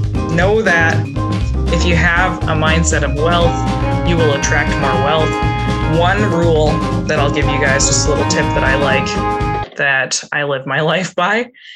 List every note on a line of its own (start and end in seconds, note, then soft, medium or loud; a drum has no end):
0.00 0.17 G#2 medium
0.00 kick medium
0.00 closed hi-hat soft
0.05 shekere soft
0.14 0.37 G#1 medium
0.14 0.31 C#3 medium
0.14 0.32 A#3 medium
0.14 0.34 A#3 medium
0.14 0.34 C4 medium
0.14 0.32 D#4 medium
0.14 0.34 G4 medium
0.14 0.32 G4 soft
0.14 0.33 C5 medium
0.14 kick medium
0.14 closed hi-hat medium
0.14 high conga medium
0.14 low conga medium
0.14 claves medium
0.14 shekere medium
0.30 snare soft
0.30 closed hi-hat soft
0.30 shekere soft
0.40 0.53 G#1 medium
0.40 0.57 D#3 medium
0.40 kick medium
0.40 closed hi-hat medium
0.40 low conga medium
0.40 shekere medium
0.55 closed hi-hat soft
0.55 shekere soft
0.65 0.82 F3 medium
0.65 0.82 A#3 medium
0.65 0.97 A#3 medium
0.65 0.97 C4 medium
0.65 0.83 D#4 medium
0.65 0.83 G4 medium
0.65 0.97 G4 medium
0.65 0.83 C5 medium
0.65 muted fingered electric bass stroke soft
0.65 snare medium
0.65 closed hi-hat soft
0.65 high conga medium
0.65 claves medium
0.65 shekere medium
0.80 1.01 G#2 medium
0.80 shekere soft
0.89 1.00 D#3 medium
0.89 closed hi-hat medium
0.89 high conga medium
0.89 shekere medium
1.05 1.21 C#3 medium
1.05 closed hi-hat soft
1.05 claves medium
1.05 shekere soft
1.14 1.37 G#2 loud
1.14 1.32 A#3 medium
1.14 1.33 D#4 medium
1.14 1.33 G4 medium
1.14 1.33 C5 medium
1.14 kick medium
1.14 closed hi-hat soft
1.14 low conga medium
1.14 shekere medium
1.28 1.38 F3 medium
1.28 snare medium
1.28 high conga medium
1.28 shekere soft
1.41 1.80 C2 loud
1.41 kick medium
1.41 closed hi-hat medium
1.41 claves medium
1.41 shekere medium
1.54 1.71 D#3 medium
1.54 1.63 A#3 medium
1.54 1.63 C4 medium
1.54 1.64 G4 medium
1.54 high conga medium
1.54 shekere soft
1.66 1.83 A#3 medium
1.66 1.83 D#4 medium
1.66 1.83 G4 medium
1.66 1.84 C5 medium
1.66 snare medium
1.66 closed hi-hat soft
1.66 shekere medium
1.80 2.02 D#2 medium
1.80 1.87 F3 medium
1.80 2.02 A#3 medium
1.80 2.02 C4 medium
1.80 2.02 A#4 medium
1.80 snare soft
1.80 claves medium
1.80 shekere soft
1.91 2.08 D#3 medium
1.91 closed hi-hat medium
1.91 shekere medium
2.05 kick medium
2.05 closed hi-hat soft
2.05 shekere soft
2.16 2.29 G#1 medium
2.16 2.32 C#3 medium
2.16 2.33 A#3 soft
2.16 2.33 D#4 medium
2.16 2.33 G4 medium
2.16 2.34 C5 medium
2.16 2.40 G#5 medium
2.16 kick medium
2.16 open hi-hat medium
2.16 high conga medium
2.16 low conga medium
2.16 claves medium
2.16 shekere medium
2.31 closed hi-hat soft
2.31 shekere soft
2.41 2.63 G#2 medium
2.41 2.58 D#3 medium
2.41 2.73 A#3 medium
2.41 2.73 C4 medium
2.41 2.73 F4 loud
2.41 2.66 G5 medium
2.41 kick medium
2.41 closed hi-hat medium
2.41 low conga medium
2.41 shekere medium
2.55 kick medium
2.55 high conga medium
2.55 shekere soft
2.66 2.90 D#2 medium
2.66 2.83 F3 medium
2.66 2.83 A#3 medium
2.66 2.83 D#4 medium
2.66 2.83 G4 medium
2.66 2.84 C5 medium
2.66 2.91 D#5 medium
2.66 snare medium
2.66 closed hi-hat medium
2.66 high conga medium
2.66 claves medium
2.66 shekere medium
2.81 shekere soft
2.91 3.14 C2 medium
2.91 3.01 D#3 medium
2.91 3.16 D#5 medium
2.91 closed hi-hat medium
2.91 high conga medium
2.91 shekere medium
3.06 3.22 C#3 medium
3.06 low conga medium
3.06 claves medium
3.06 shekere soft
3.16 3.40 A#1 medium
3.16 3.34 A#3 medium
3.16 3.34 D#4 medium
3.16 3.34 G4 medium
3.16 3.34 C5 medium
3.16 3.41 C#5 medium
3.16 closed hi-hat soft
3.16 shekere medium
3.30 3.38 F3 medium
3.30 3.39 A#3 medium
3.30 3.39 C4 medium
3.30 3.40 A#4 medium
3.30 snare medium
3.30 closed hi-hat soft
3.30 low conga medium
3.30 shekere soft
3.41 3.75 A#1 loud
3.41 3.79 C3 medium
3.41 3.58 D#3 medium
3.41 3.79 C4 medium
3.41 3.59 C#4 medium
3.41 3.59 D#4 medium
3.41 3.59 G#4 medium
3.41 muted clean electric guitar stroke medium
3.41 kick medium
3.41 closed hi-hat medium
3.41 high conga soft
3.41 low conga medium
3.41 claves medium
3.41 shekere medium
3.56 shekere soft
3.66 3.83 C3 medium
3.66 3.83 C#4 medium
3.66 3.83 D#4 medium
3.66 3.83 G#4 medium
3.66 3.84 C5 medium
3.66 snare medium
3.66 closed hi-hat medium
3.66 high conga loud
3.66 shekere medium
3.80 4.12 A#1 loud
3.80 4.14 C#3 medium
3.80 3.98 C4 medium
3.80 4.15 C#4 medium
3.80 3.98 C#4 medium
3.80 3.99 D#4 medium
3.80 3.99 G#4 medium
3.80 kick medium
3.80 snare soft
3.80 claves medium
3.80 shekere soft
3.84 4.17 C#4 medium
3.91 4.08 F3 medium
3.91 closed hi-hat medium
3.91 high conga soft
3.91 shekere medium
4.06 kick medium
4.06 snare soft
4.06 shekere soft
4.17 4.29 A#2 medium
4.17 4.26 C#3 medium
4.17 4.78 D#3 medium
4.17 4.33 C#4 medium
4.17 4.34 D#4 medium
4.17 4.78 D#4 loud
4.17 4.79 D#4 medium
4.17 4.34 G#4 medium
4.17 4.34 C5 medium
4.17 open hi-hat medium
4.17 high conga medium
4.17 low conga medium
4.17 claves medium
4.17 shekere medium
4.31 4.48 F3 medium
4.31 4.48 C4 medium
4.31 4.48 C#4 medium
4.31 4.48 D#4 medium
4.31 4.48 G#4 medium
4.31 closed hi-hat soft
4.31 shekere soft
4.42 4.75 A#1 medium
4.42 closed hi-hat medium
4.42 high conga soft
4.42 shekere medium
4.55 4.72 D#3 medium
4.55 kick medium
4.55 snare soft
4.55 shekere soft
4.66 4.83 C#4 medium
4.66 4.83 D#4 medium
4.66 4.84 G#4 medium
4.66 4.84 C5 medium
4.66 kick medium
4.66 snare medium
4.66 closed hi-hat soft
4.66 high conga medium
4.66 claves medium
4.66 shekere medium
4.81 5.02 G#1 medium
4.81 4.88 C#3 medium
4.81 5.15 G#3 loud
4.81 4.97 C4 medium
4.81 4.98 C#4 medium
4.81 4.98 D#4 medium
4.81 4.98 G4 medium
4.81 5.16 G#4 loud
4.81 5.16 G#4 medium
4.81 snare medium
4.81 closed hi-hat soft
4.92 5.08 F3 medium
4.92 closed hi-hat medium
4.92 high conga medium
4.92 shekere medium
5.06 high conga medium
5.06 claves medium
5.06 shekere soft
5.16 5.29 A#1 medium
5.16 5.33 G3 medium
5.16 5.89 G#3 medium
5.16 5.33 C#4 medium
5.16 5.34 D#4 medium
5.16 5.34 G#4 medium
5.16 5.89 G#4 medium
5.16 5.34 C5 medium
5.16 closed hi-hat soft
5.16 low conga medium
5.16 shekere medium
5.21 5.90 G#4 loud
5.31 5.48 C4 medium
5.31 5.48 C#4 medium
5.31 5.48 D#4 medium
5.31 5.48 A#4 medium
5.31 closed hi-hat soft
5.31 shekere soft
5.41 5.75 A#1 loud
5.41 5.58 D#3 medium
5.41 kick medium
5.41 closed hi-hat medium
5.41 high conga soft
5.41 low conga medium
5.41 claves medium
5.41 shekere medium
5.57 snare soft
5.57 shekere soft
5.66 5.83 C3 medium
5.66 5.84 C#4 medium
5.66 5.84 D#4 medium
5.66 5.84 G#4 medium
5.66 5.84 C5 medium
5.66 snare medium
5.66 closed hi-hat medium
5.66 high conga loud
5.66 low conga medium
5.66 shekere medium
5.81 6.12 A#1 medium
5.81 5.98 C4 medium
5.81 5.98 C#4 medium
5.81 5.98 D#4 medium
5.81 5.98 A#4 loud
5.81 kick medium
5.81 snare soft
5.81 claves medium
5.81 shekere soft
5.92 6.08 D#3 medium
5.92 closed hi-hat medium
5.92 high conga soft
5.92 shekere loud
6.06 kick medium
6.06 snare soft
6.06 shekere soft
6.16 6.29 A#2 medium
6.16 6.26 C#3 medium
6.16 6.33 C#4 medium
6.16 6.34 D#4 medium
6.16 6.34 G#4 medium
6.16 6.34 C5 medium
6.16 open hi-hat medium
6.16 high conga medium
6.16 low conga medium
6.16 claves medium
6.16 shekere medium
6.31 6.48 F3 medium
6.31 6.48 C4 medium
6.31 6.48 C#4 medium
6.31 6.48 D#4 medium
6.31 6.48 A#4 loud
6.31 closed hi-hat medium
6.31 shekere soft
6.42 6.75 A#1 loud
6.42 closed hi-hat medium
6.42 high conga soft
6.42 shekere medium
6.56 6.72 D#3 medium
6.56 kick medium
6.56 shekere soft
6.66 6.81 C#4 medium
6.66 6.81 D#4 medium
6.66 6.81 G#4 medium
6.66 6.80 C5 medium
6.66 kick medium
6.66 snare medium
6.66 closed hi-hat medium
6.66 high conga medium
6.66 claves medium
6.66 shekere medium
6.80 7.02 G#1 medium
6.80 6.88 C#3 medium
6.80 6.98 C4 loud
6.80 6.98 C#4 medium
6.80 6.96 D#4 soft
6.80 6.98 D#4 medium
6.80 6.98 G4 medium
6.80 6.95 G#4 medium
6.80 6.95 C5 medium
6.80 snare medium
6.80 closed hi-hat medium
6.80 shekere soft
6.91 7.08 F3 medium
6.91 7.16 F5 medium
6.91 closed hi-hat medium
6.91 high conga medium
6.91 shekere medium
7.05 high conga medium
7.05 claves medium
7.05 shekere soft
7.15 7.29 A#1 medium
7.15 7.33 G3 medium
7.15 7.33 C#4 medium
7.15 7.33 D#4 medium
7.15 7.34 G#4 medium
7.15 7.34 C5 medium
7.15 7.41 C#5 medium
7.15 closed hi-hat medium
7.15 low conga medium
7.15 shekere medium
7.30 7.42 C4 medium
7.30 7.42 C#4 medium
7.30 7.43 D#4 medium
7.30 7.43 G#4 medium
7.30 shekere soft
7.41 7.75 G#1 loud
7.41 7.57 D#3 medium
7.41 7.58 A#3 medium
7.41 7.59 G4 medium
7.41 7.58 C5 medium
7.41 muted clean electric guitar stroke medium
7.41 kick medium
7.41 closed hi-hat medium
7.41 high conga soft
7.41 low conga medium
7.41 claves medium
7.41 shekere medium
7.46 7.84 C3 medium
7.46 7.87 C4 medium
7.46 7.86 C4 medium
7.55 shekere soft
7.65 7.83 D#3 medium
7.65 7.83 A#3 medium
7.65 7.83 D#4 medium
7.65 7.83 G4 medium
7.65 7.84 C5 medium
7.65 snare medium
7.65 closed hi-hat medium
7.65 high conga loud
7.65 low conga medium
7.65 shekere medium
7.80 8.11 G#1 medium
7.80 8.17 C#3 medium
7.80 7.97 A#3 medium
7.80 7.97 C4 medium
7.80 7.97 G4 medium
7.80 kick medium
7.80 claves medium
7.80 shekere soft
7.85 8.19 C#4 medium
7.85 8.18 C#4 medium
7.90 8.08 D#3 medium
7.90 closed hi-hat medium
7.90 high conga soft
7.90 shekere medium
8.04 8.16 D#4 soft
8.04 8.16 G4 soft
8.04 8.17 C5 medium
8.04 kick medium
8.04 snare soft
8.04 shekere soft
8.15 8.29 G#2 medium
8.15 8.25 C#3 medium
8.15 8.83 D#3 medium
8.15 8.33 A#3 medium
8.15 8.33 D#4 medium
8.15 8.84 D#4 medium
8.15 8.33 G4 medium
8.15 8.33 C5 medium
8.15 open hi-hat medium
8.15 high conga medium
8.15 low conga medium
8.15 claves medium
8.15 shekere medium
8.20 8.84 D#4 loud
8.29 8.46 F3 medium
8.29 8.47 A#3 medium
8.29 8.47 C4 medium
8.29 8.48 A#4 medium
8.29 closed hi-hat medium
8.29 shekere soft
8.41 8.75 G#1 loud
8.41 closed hi-hat medium
8.41 high conga soft
8.41 shekere medium
8.54 8.71 D#3 medium
8.54 kick medium
8.54 snare soft
8.54 shekere soft
8.65 8.83 A#3 medium
8.65 8.83 D#4 medium
8.65 8.83 G4 medium
8.65 8.83 C5 medium
8.65 kick medium
8.65 snare medium
8.65 closed hi-hat medium
8.65 high conga medium
8.65 claves medium
8.65 shekere medium
8.80 9.01 G1 medium
8.80 8.87 C#3 medium
8.80 9.16 G#3 medium
8.80 8.97 A#3 medium
8.80 8.98 C4 medium
8.80 8.98 G4 medium
8.80 9.17 G#4 medium
8.80 9.17 G#4 loud
8.80 snare medium
8.80 closed hi-hat medium
8.90 9.07 F3 medium
8.90 closed hi-hat medium
8.90 high conga medium
8.90 shekere medium
9.05 high conga medium
9.05 claves medium
9.05 shekere soft
9.14 9.28 G#1 medium
9.14 9.32 G3 medium
9.14 9.64 G#3 medium
9.14 9.32 A#3 medium
9.14 9.32 D#4 medium
9.14 9.64 G#4 loud
9.14 9.33 C5 medium
9.14 closed hi-hat soft
9.14 low conga medium
9.14 shekere medium
9.28 9.47 A#3 medium
9.28 9.47 C4 medium
9.28 9.47 A#4 medium
9.28 closed hi-hat medium
9.28 shekere soft
9.40 9.64 G#1 loud
9.40 9.57 D#3 medium
9.40 kick medium
9.40 closed hi-hat medium
9.40 high conga soft
9.40 low conga medium
9.40 claves medium
9.40 shekere medium
9.53 shekere soft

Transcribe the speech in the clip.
Know that if you have a mindset of wealth, you will attract more wealth one rule that I'll give you guys, just a little tip that I like that I live my life by